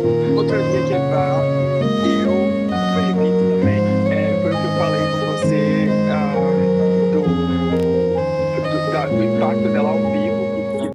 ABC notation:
X:1
M:4/4
L:1/16
Q:1/4=66
K:Abmix
V:1 name="Felt piano"
B,, D e d g d e G B, D e d g d e G | A,, C e c a c e A E, C e c a c e A | F,, C e c a c e A B,, B, d B a B d A |]
V:2 name="Violin"
B2 c2 d4 e2 d2 e2 B2 | c2 d2 e4 c2 c2 B4 | A2 B2 c2 e2 d8 |]
V:3 name="Cello" clef=bass
E,4 D,4 A,4 G,4 | F,4 E,4 A,4 G,4 | F,4 E,4 A,8 |]